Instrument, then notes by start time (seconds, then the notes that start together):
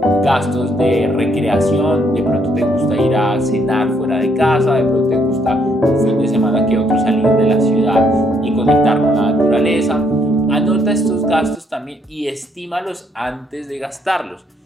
grand piano
0.03 G2 B4 D5 F#5
0.24 D3
0.42 B3
0.60 D4
0.79 D3 G4 B4 E5
0.97 B3
1.16 D4
1.34 D3
1.52 G2 G4 B4 D5
1.71 D3
1.90 B3 B4
2.09 D4
2.26 D3 E5
2.45 B3
2.62 D4 D5
2.80 D3
2.98 C3 E4 G4 C5
3.16 G3
3.34 C4
3.51 G3
3.69 C4
3.87 G3
4.04 C4
4.22 G3
4.41 C3
4.59 G3
4.77 C4 D5
4.94 G3
5.12 C4 E5
5.30 G3
5.46 C4 G5
5.65 G3
5.82 C#3 E4 A4 C#5
6.00 A3
6.17 C#4
6.35 A3
6.53 C#4 E5
6.71 A3
6.90 C#4 F#5
7.07 A3
7.24 C#3 A4 C#5 E5
7.42 A3
7.60 C#4
7.77 A3
7.94 C#4 C#5 E5 G5
8.13 A3
8.31 C#4
8.47 A3
8.66 D3 A4 D5 F#5
8.83 A3
9.00 D4 E5
9.19 A3
9.37 D4 F#4 A4 D5
9.55 A3
9.74 D4
9.91 A3
10.10 D3
10.30 A3
10.48 D4
10.67 A3
10.86 D4
11.05 A3
11.23 D4 E5
11.41 A3